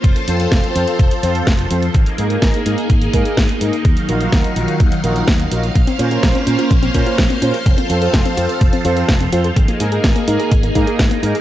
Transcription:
<<
  \new Staff \with { instrumentName = "Analog polysynth" } { \time 4/4 \key f \phrygian \tempo 4 = 126 r8 <c' f' a' c''>16 <c' f' a' c''>8. <c' f' a' c''>8 r8 <c' f' a' c''>8 r8 <c' f' a' c''>16 r16 | r8 <bes ees' aes' bes'>16 <bes ees' aes' bes'>8. <bes ees' aes' bes'>8 r8 <bes ees' aes' bes'>8 r8 <bes ees' aes' bes'>16 r16 | r8 <ees' f' ges' bes'>16 <ees' f' ges' bes'>8. <ees' f' ges' bes'>8 r8 <ees' f' ges' bes'>8 r8 <ees' f' ges' bes'>16 r16 | r8 <des' f' bes' c''>16 <des' f' bes' c''>8. <des' f' bes' c''>8 r8 <des' f' bes' c''>8 r8 <des' f' bes' c''>16 r16 |
r8 <c' f' a' c''>16 <c' f' a' c''>8. <c' f' a' c''>8 r8 <c' f' a' c''>8 r8 <c' f' a' c''>16 r16 | r8 <bes ees' aes' bes'>16 <bes ees' aes' bes'>8. <bes ees' aes' bes'>8 r8 <bes ees' aes' bes'>8 r8 <bes ees' aes' bes'>16 r16 | }
  \new Staff \with { instrumentName = "String machine" } { \time 4/4 \key f \phrygian <f f' a' c''>1 | <bes ees' aes'>1 | <ees ges f''>1 | <bes des' c''>1 |
<f a'>1 | <bes ees' aes'>1 | }
  \new Staff \with { instrumentName = "Synth arpeggio sound" } { \time 4/4 \key f \phrygian r1 | r1 | r1 | bes16 c'16 des'16 f'16 bes16 c'16 des'16 f'16 bes16 c'16 des'16 f'16 bes16 c'16 des'16 f'16 |
a16 c'16 f'16 a'16 a16 c'16 f'16 a'16 a16 c'16 f'16 a'16 a16 c'16 f'16 a'16 | aes16 bes16 ees'16 aes'16 aes16 bes16 ees'16 aes'16 aes16 bes16 ees'16 aes'16 aes16 bes16 ees'16 aes'16 | }
  \new Staff \with { instrumentName = "Fingered electric bass" } { \clef bass \time 4/4 \key f \phrygian f,,8 f,8 f,,8 f,8 f,,8 f,8 f,,8 f,8 | aes,,8 aes,8 aes,,8 aes,8 aes,,8 aes,8 aes,,8 aes,8 | ees,8 bes,,8 ees,8 bes,,8 ees,8 bes,,8 ees,8 bes,,8 | bes,,8 bes,8 bes,,8 bes,8 bes,,8 bes,8 bes,,8 bes,8 |
f,,8 f,8 f,,8 f,8 f,,8 f,8 f,,8 f,8 | aes,,8 aes,8 aes,,8 aes,8 aes,,8 aes,8 aes,,8 aes,8 | }
  \new DrumStaff \with { instrumentName = "Drums" } \drummode { \time 4/4 <hh bd>16 hh16 hh16 hh16 <hh bd sn>16 hh16 hh16 hh16 <hh bd>16 hh16 hh16 hh16 <hh bd sn>16 hh16 hh16 hh16 | <hh bd>16 hh16 hh16 hh16 <hh bd sn>16 hh16 hh16 hh16 <hh bd>16 hh16 <hh bd>16 hh16 <hh bd sn>16 hh16 hh16 hh16 | <hh bd>16 hh16 hh16 hh16 <hh bd sn>16 hh16 hh16 hh16 <hh bd>16 hh16 hh16 hh16 <hh bd sn>16 hh16 hh16 hh16 | <hh bd>16 hh16 hh16 hh16 <hh bd sn>16 hh16 hh16 hh16 <hh bd>16 hh16 <hh bd>16 hh16 <hh bd sn>16 hh16 hh16 hh16 |
<hh bd>16 hh16 hh16 hh16 <hh bd sn>16 hh16 hh16 hh16 <hh bd>16 hh16 hh16 hh16 <hh bd sn>16 hh16 hh16 hh16 | <hh bd>16 hh16 hh16 hh16 <hh bd sn>16 hh16 hh16 hh16 <hh bd>16 hh16 <hh bd>16 hh16 <hh bd sn>16 hh16 hh16 hh16 | }
>>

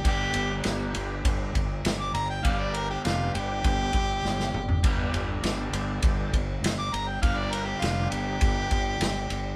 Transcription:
<<
  \new Staff \with { instrumentName = "Harmonica" } { \time 4/4 \key g \mixolydian \tempo 4 = 100 g'4 r2 r16 d'''16 bes''16 g''16 | f''16 d''16 bes'16 g'16 f'8 g'2~ g'8~ | g'8 r2 r8. d'''16 bes''16 g''16 | f''16 d''16 bes'16 g'16 f'8 g'2~ g'8 | }
  \new Staff \with { instrumentName = "Tonewheel organ" } { \time 4/4 \key g \mixolydian <b d' g' b'>8. r16 <b d' g' b'>4. r4. | <b d' g' b'>8. r16 <b d' g' b'>4. r4. | <b d' g' b'>8. r16 <b d' g' a'>4. r4. | <b d' g' b'>8. r16 <b d' g' b'>4. r4. | }
  \new Staff \with { instrumentName = "Overdriven electric guitar" } { \clef bass \time 4/4 \key g \mixolydian <g, d g>1 | <g, d g>1 | <g, d g>1 | <g, d g>1 | }
  \new Staff \with { instrumentName = "Fingered electric bass" } { \clef bass \time 4/4 \key g \mixolydian g,,8 g,,8 g,,8 g,,8 g,,8 g,,8 g,,8 g,,8 | g,,4 f,,8 g,,8 g,,8 g,,8 g,,8 g,,8 | g,,8 g,,8 g,,8 g,,8 g,,8 g,,8 g,,8 g,,8 | g,,4 f,,8 g,,8 g,,8 g,,8 g,,8 g,,8 | }
  \new DrumStaff \with { instrumentName = "Drums" } \drummode { \time 4/4 <bd cymr>8 cymr8 <cymr sn>8 cymr8 <bd cymr>8 <bd cymr>8 <cymr sn>8 cymr8 | <bd cymr>8 cymr8 <cymr sn>8 cymr8 <bd cymr>8 <bd cymr>8 sn16 sn16 toml16 tomfh16 | <bd cymr>8 cymr8 <cymr sn>8 cymr8 <bd cymr>8 <bd cymr>8 <cymr sn>8 cymr8 | <bd cymr>8 cymr8 <cymr sn>8 cymr8 <bd cymr>8 <bd cymr>8 <cymr sn>8 cymr8 | }
>>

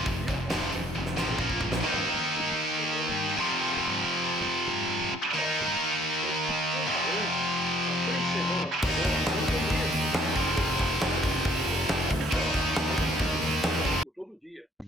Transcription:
<<
  \new Staff \with { instrumentName = "Distorted electric guitar" } { \clef bass \time 4/4 \key ees \lydian \tempo 4 = 137 <f, c>8 <f, c>8 <f, c f>8 <f, c>8 <f, c>8 <f, c f>8 <bes, f bes>8 <bes, f>8 | <ees bes ees'>2.~ <ees bes ees'>8 <f, c f>8~ | <f, c f>2.~ <f, c f>8 r8 | <ees bes ees'>2.~ <ees bes ees'>8 <f, c f>8~ |
<f, c f>2.~ <f, c f>8 r8 | <ees bes ees'>2.~ <ees bes ees'>8 <f, c f>8~ | <f, c f>2.~ <f, c f>8 r8 | <ees bes ees'>2.~ <ees bes ees'>8 <f, c f>8 | }
  \new Staff \with { instrumentName = "Fingered electric bass" } { \clef bass \time 4/4 \key ees \lydian f,,8 f,,8 f,,8 f,,8 f,,8 a,,8 bes,,8 bes,,8 | r1 | r1 | r1 |
r1 | ees,8 ees,8 ees,8 ees,8 ees,8 ees,8 e,8 f,,8 | f,,8 f,,8 f,,8 f,,8 f,,8 f,,8 f,,8 d,8 | ees,8 ees,8 ees,8 ees,8 ees,8 ees,8 e,8 f,,8 | }
  \new DrumStaff \with { instrumentName = "Drums" } \drummode { \time 4/4 <hho bd>8 <hho bd>8 <hho sn>8 hho8 tommh16 sn16 sn16 toml16 bd16 bd16 bd16 sn16 | r4 r4 r4 r4 | r4 r4 r4 r4 | r4 r4 r4 r4 |
r4 r4 r4 r4 | <cymc bd>8 <hho bd sn>8 <hho sn>8 <hho bd>8 <hho bd>8 hho8 sn8 <hho bd>8 | <hho bd>8 <hho bd>8 <hho sn>8 <hho bd>8 <hho bd>8 hho8 <hho sn>8 <hho bd>8 | <cymc bd>8 <hho bd sn>8 <hho sn>8 <hho bd>8 <hho bd>8 hho8 <hho sn>8 <hho bd>8 | }
>>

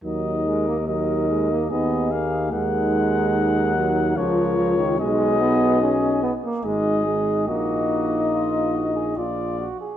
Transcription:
<<
  \new Staff \with { instrumentName = "Cornet" } { \time 3/4 \key ees \minor \tempo 4 = 72 ees''4 ees''4 ees''8 f''8 | ges''2 des''4 | ees''4. r8 ees''4 | ees''2 d''8 r8 | }
  \new Staff \with { instrumentName = "Flugelhorn" } { \time 3/4 \key ees \minor bes'4 bes'4 aes'4 | bes'2 bes'4 | aes'4. r8 aes'4 | ges'4 f'8 ges'16 aes'16 f'8 ges'16 aes'16 | }
  \new Staff \with { instrumentName = "French horn" } { \time 3/4 \key ees \minor ees'4 ees'4 ees'4 | ees'2 f'4 | ees'4. r8 ees'4 | ees'2 f'8 r8 | }
  \new Staff \with { instrumentName = "Trombone" } { \clef bass \time 3/4 \key ees \minor ges8 aes16 bes16 ges8 aes16 bes16 ces'8 bes8 | aes4. ges8 f8 f16 ees16 | aes8 ces'8 des'8 ces'16 bes16 aes8 aes8 | bes2 r4 | }
  \new Staff \with { instrumentName = "Bass trombone" } { \clef bass \time 3/4 \key ees \minor ees,2 ees,4 | ees,2 des,4 | ces,4. r8 aes,,4 | bes,,2 bes,,8 r8 | }
>>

